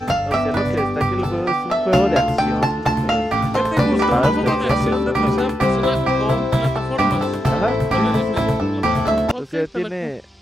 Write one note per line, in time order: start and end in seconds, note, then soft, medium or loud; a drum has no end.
0.07 0.47 G1 medium
0.07 0.50 G2 medium
0.07 1.00 D4 medium
0.07 0.31 A4 medium
0.07 0.33 F5 medium
0.07 cajon bass medium
0.31 1.25 B3 medium
0.31 0.54 G4 medium
0.31 0.56 E5 medium
0.31 cajon bass medium
0.31 cajon slap medium
0.54 0.93 G1 medium
0.54 0.96 D3 medium
0.54 0.77 B4 medium
0.54 1.44 D5 medium
0.54 cajon slap medium
0.65 cajon bass medium
0.77 0.99 G4 medium
0.77 1.91 G4 medium
0.77 cajon slap medium
1.00 1.40 G1 medium
1.00 1.42 G2 medium
1.00 1.90 D4 soft
1.00 1.23 G4 medium
1.00 cajon bass medium
1.23 1.91 B3 soft
1.23 1.46 A4 medium
1.23 cajon bass medium
1.47 1.89 D3 medium
1.47 1.70 G4 medium
1.70 1.92 A4 medium
1.70 1.94 E5 medium
1.92 2.32 D2 loud
1.92 3.74 D2 medium
1.92 2.15 D3 medium
1.92 3.73 D3 medium
1.92 3.73 F3 medium
1.92 2.16 A3 medium
1.92 3.74 A3 soft
1.92 2.16 D4 medium
1.92 3.74 D4 medium
1.92 2.16 F4 medium
1.92 2.16 A4 medium
1.92 2.14 A4 medium
1.92 3.75 A4 medium
1.92 2.15 F5 medium
1.92 cajon bass loud
2.15 2.38 D4 soft
2.15 2.39 F4 medium
2.15 2.39 F4 soft
2.15 2.39 A4 medium
2.15 2.38 F5 medium
2.15 cajon bass medium
2.28 cajon bass medium
2.38 2.78 D2 medium
2.38 2.62 D3 medium
2.38 2.62 A3 medium
2.38 2.62 D4 medium
2.38 2.61 F4 medium
2.38 2.62 A4 medium
2.38 2.60 A4 medium
2.38 2.62 G5 medium
2.61 2.85 D4 soft
2.61 2.85 F4 soft
2.61 2.84 F4 medium
2.61 2.84 A4 soft
2.61 2.85 A5 medium
2.61 cajon bass medium
2.85 3.24 D2 medium
2.85 3.31 A3 medium
2.85 3.31 D4 medium
2.85 3.08 F4 medium
2.85 3.32 F4 medium
2.85 3.32 A4 medium
2.85 3.09 A5 loud
2.85 cajon bass loud
2.97 cajon bass medium
3.09 3.31 A4 medium
3.09 3.56 F5 medium
3.31 3.70 A1 medium
3.31 3.54 D3 medium
3.31 3.55 A3 medium
3.31 3.55 D4 medium
3.31 3.55 F4 medium
3.31 3.54 G4 medium
3.31 3.54 A4 medium
3.31 cajon slap medium
3.42 cajon bass medium
3.54 3.79 F4 soft
3.54 3.76 A4 medium
3.54 3.78 A4 soft
3.54 3.78 C5 medium
3.54 cajon slap medium
3.59 3.78 D4 soft
3.65 cajon slap medium
3.76 5.57 D2 medium
3.76 4.16 D2 loud
3.76 5.57 D3 medium
3.76 4.01 D3 medium
3.76 5.57 G3 medium
3.76 4.01 G3 medium
3.76 5.57 B3 medium
3.76 5.58 D4 medium
3.76 4.01 D4 medium
3.76 3.99 B4 medium
3.76 5.58 B4 medium
3.76 4.02 D5 medium
3.76 cajon bass medium
3.76 cajon bass loud
3.80 4.02 G4 medium
3.80 4.00 B4 medium
3.99 4.22 G4 medium
3.99 4.24 B4 medium
3.99 4.23 B4 medium
4.03 4.23 D4 soft
4.03 4.24 G4 soft
4.11 cajon bass medium
4.23 4.62 D2 medium
4.23 4.46 D3 medium
4.23 4.46 G3 medium
4.23 4.47 D4 medium
4.23 4.47 G4 medium
4.23 4.46 B4 medium
4.23 4.47 B4 medium
4.23 4.46 B4 medium
4.23 cajon bass medium
4.23 cajon slap medium
4.46 4.68 G4 medium
4.46 4.70 G4 soft
4.46 4.69 B4 medium
4.46 4.68 C5 medium
4.46 cajon bass medium
4.50 4.70 D4 soft
4.69 5.08 D2 medium
4.69 5.14 G3 medium
4.69 5.15 D4 medium
4.69 4.92 G4 medium
4.69 5.15 G4 medium
4.69 5.16 B4 medium
4.69 5.35 D5 medium
4.69 cajon bass loud
4.69 cajon slap medium
4.81 cajon bass medium
4.92 5.15 A4 medium
5.14 5.54 D2 medium
5.14 5.38 D3 medium
5.14 5.38 G3 medium
5.14 5.38 D4 medium
5.14 5.38 G4 medium
5.14 5.35 B4 medium
5.14 cajon slap medium
5.27 cajon bass medium
5.37 5.61 D4 soft
5.37 5.61 G4 soft
5.37 5.60 A4 medium
5.37 5.60 B4 medium
5.37 cajon slap medium
5.49 cajon slap medium
5.59 7.40 C2 medium
5.59 6.00 C2 loud
5.59 5.83 C3 medium
5.59 7.41 C3 medium
5.59 5.84 E3 medium
5.59 7.40 G3 medium
5.59 5.84 G3 medium
5.59 7.41 C4 medium
5.59 5.84 C4 medium
5.59 7.41 E4 medium
5.59 5.83 E4 medium
5.59 5.83 G4 medium
5.59 7.41 C5 medium
5.59 5.81 C5 medium
5.59 cajon bass loud
5.83 6.06 G3 soft
5.83 6.07 C4 medium
5.83 6.06 E4 medium
5.83 6.07 E4 medium
5.83 6.06 C5 medium
5.83 cajon bass medium
5.95 cajon bass medium
6.06 6.46 C2 medium
6.06 6.30 C3 medium
6.06 6.30 E3 medium
6.06 6.30 G3 medium
6.06 6.30 C4 medium
6.06 6.30 E4 medium
6.06 6.29 G4 medium
6.06 6.27 C5 medium
6.29 6.52 C4 medium
6.29 6.51 E4 medium
6.29 6.53 E4 medium
6.29 6.52 C5 medium
6.29 cajon bass medium
6.33 6.50 G3 soft
6.52 6.91 C2 medium
6.52 6.98 G3 medium
6.52 6.98 C4 medium
6.52 6.75 E4 medium
6.52 6.99 E4 medium
6.52 6.99 C5 medium
6.52 cajon bass loud
6.64 cajon bass medium
6.76 6.98 A4 medium
6.98 7.38 G2 medium
6.98 7.21 C3 medium
6.98 7.22 E3 medium
6.98 7.22 G3 loud
6.98 7.22 C4 medium
6.98 7.20 E4 loud
6.98 7.21 G4 medium
6.98 7.19 C5 medium
6.98 cajon slap medium
7.11 cajon bass medium
7.21 7.46 G3 soft
7.21 7.45 C4 soft
7.21 7.45 E4 medium
7.21 7.44 A4 medium
7.21 7.44 C5 medium
7.21 cajon slap medium
7.34 cajon slap medium
7.43 9.24 A1 medium
7.43 7.84 A1 loud
7.43 9.24 A2 medium
7.43 7.68 A2 medium
7.43 7.68 E3 medium
7.43 9.24 A3 medium
7.43 7.68 A3 medium
7.43 9.24 C4 medium
7.43 7.68 C4 loud
7.43 9.25 E4 medium
7.43 7.67 E4 medium
7.43 7.67 A4 medium
7.43 9.25 C5 medium
7.43 cajon bass loud
7.47 7.66 A4 loud
7.68 7.91 A3 soft
7.68 7.91 C4 medium
7.68 7.90 E4 medium
7.68 7.91 E4 medium
7.68 7.91 A4 medium
7.80 cajon bass medium
7.91 8.30 A1 medium
7.91 8.14 A2 medium
7.91 8.14 E3 medium
7.91 8.14 A3 medium
7.91 8.14 C4 medium
7.91 8.14 E4 medium
7.91 8.13 G4 medium
7.91 8.13 A4 medium
7.91 cajon bass medium
7.91 cajon slap medium
8.14 8.37 A3 soft
8.14 8.38 C4 medium
8.14 8.35 E4 medium
8.14 8.37 E4 medium
8.14 8.37 A4 medium
8.14 cajon bass medium
8.36 8.56 A1 medium
8.36 8.83 A3 medium
8.36 8.83 C4 medium
8.36 8.59 E4 medium
8.36 cajon bass loud
8.36 cajon slap medium
8.41 8.84 E4 medium
8.41 8.84 A4 medium
8.48 cajon bass medium
8.60 8.81 G2 medium
8.60 8.82 A4 medium
8.83 9.04 E2 medium
8.83 9.06 A2 medium
8.83 9.06 E3 medium
8.83 9.06 A3 medium
8.83 9.06 C4 medium
8.83 9.07 E4 medium
8.83 9.05 G4 medium
8.83 9.05 A4 medium
8.83 cajon slap medium
8.95 cajon bass medium
9.05 9.27 D2 medium
9.05 9.29 A3 soft
9.05 9.30 C4 soft
9.05 9.30 E4 soft
9.05 9.27 A4 medium
9.05 9.29 A4 soft
9.05 9.28 E5 medium
9.05 cajon slap medium
9.18 cajon slap medium
9.27 9.31 D2 medium
9.27 9.31 D3 medium
9.27 9.31 A3 medium
9.27 9.31 D4 medium
9.27 9.31 F4 medium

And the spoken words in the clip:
O sea, lo que destaca el juego es un juego de acción en... ¿Qué te gusta? Un juego de acción de persona, tercera persona con plataformas. Ajá, Con sí, sí, sí, elementos sí. de plataformas. O sea, la tiene